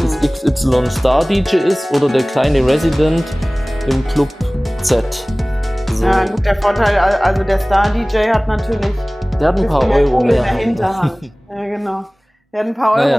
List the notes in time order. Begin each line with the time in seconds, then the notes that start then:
Already playing: G#1
0.12 F#4 G#4 B4 G#5
0.22 F#1 C#5, open hi-hat, tambourine, shaker
0.36 C#5, closed hi-hat, tambourine, shaker
0.47 F#1 C#5, kick, closed hi-hat, tambourine, shaker
0.61 C#2, high conga, shaker
0.72 F#4 A4 C#5 E5, kick, open hi-hat, tambourine, shaker
0.86 F#1, clap, closed hi-hat, tambourine, shaker
0.96 kick, clap, closed hi-hat, tambourine, shaker
1.10 F#4 A4 C#5 E5, shaker
1.21 open hi-hat, tambourine, shaker
1.35 F#1, closed hi-hat, tambourine, shaker
1.46 F#4 A4 C#5 E5, closed hi-hat, tambourine, shaker
1.60 shaker
1.70 F#4 A4 C#5 E5, open hi-hat, tambourine, shaker
1.84 F#5, open hi-hat, tambourine, shaker
1.95 clap, closed hi-hat, tambourine, shaker
2.08 F#4 A4 C#5 G#5, tambourine, high conga, shaker
2.19 F#4 A4 C#5 E5, open hi-hat, tambourine, shaker
2.33 closed hi-hat, tambourine, shaker
2.44 E1, kick, closed hi-hat, crash, tambourine, downlifter
2.58 B1, high conga
2.69 E4 G#4 B4 D#5, open hi-hat, tambourine
2.82 E1 C#5, closed hi-hat, tambourine
2.93 kick, clap, closed hi-hat, tambourine
3.07 E4 G#4 B4 D#5, tambourine
3.17 open hi-hat, tambourine
3.31 E1, closed hi-hat, tambourine
3.42 E4 G#4 B4 D#5, kick, closed hi-hat, tambourine
3.56 open hi-hat
3.67 E4 G#4 B4 D#5, open hi-hat, tambourine
3.80 G#4, closed hi-hat, tambourine
3.91 kick, clap, closed hi-hat, tambourine
4.05 E4 G#4 B4 F#5, tambourine
4.16 F#1, open hi-hat, tambourine
4.30 closed hi-hat, tambourine
4.41 F#1 B4, kick, closed hi-hat, tambourine
4.54 C#2 B4, high conga
4.65 F#4 A4 B4 E5, kick, open hi-hat, tambourine
4.79 F#1 F#4, clap, closed hi-hat, tambourine
4.90 kick, clap, closed hi-hat, tambourine
5.04 F#4 A4 B4 E5, tambourine
5.14 open hi-hat, tambourine
5.28 F#1, closed hi-hat, tambourine, high conga
5.39 F#4 A4 B4 E5, kick, closed hi-hat, tambourine
5.63 F#4 A4 B4 E5, open hi-hat, tambourine
5.78 open hi-hat, tambourine
5.88 kick, clap, closed hi-hat, tambourine
6.02 F#4 A4 B4 G#5, tambourine, high conga
6.13 G#1, open hi-hat, tambourine
6.27 closed hi-hat, tambourine
6.37 G#1, kick, closed hi-hat
6.51 D#1
6.62 F#4 G#4 B4 D#5, open hi-hat
6.76 G#1, closed hi-hat
6.87 kick, clap, closed hi-hat
7.00 F#4 G#4 B4 D#5
7.11 open hi-hat
7.25 G#1, closed hi-hat
7.36 F#4 G#4 B4 D#5, kick, closed hi-hat
7.50 open hi-hat
7.60 F#4 G#4 B4 D#5, open hi-hat
7.74 closed hi-hat
7.85 kick, clap, closed hi-hat
7.99 F#4 G#4 B4 G#5
8.10 F#1, open hi-hat
8.23 closed hi-hat
8.34 F#1, kick, closed hi-hat
8.48 C#2
8.59 F#4 A4 C#5 E5, kick, open hi-hat
8.73 F#1, clap, closed hi-hat
8.83 kick, clap, closed hi-hat
8.97 F#4 A4 C#5 E5
9.08 open hi-hat
9.22 F#1, closed hi-hat
9.32 F#4 A4 C#5 E5, kick, closed hi-hat
9.57 F#4 A4 C#5 E5, open hi-hat
9.71 open hi-hat
9.82 kick, clap, closed hi-hat
9.96 F#4 A4 C#5 G#5
10.06 E1 F#4 A4 C#5 E5, open hi-hat
10.20 closed hi-hat
10.31 F#1 F#4 A4 C#5 E5, kick, crash, impact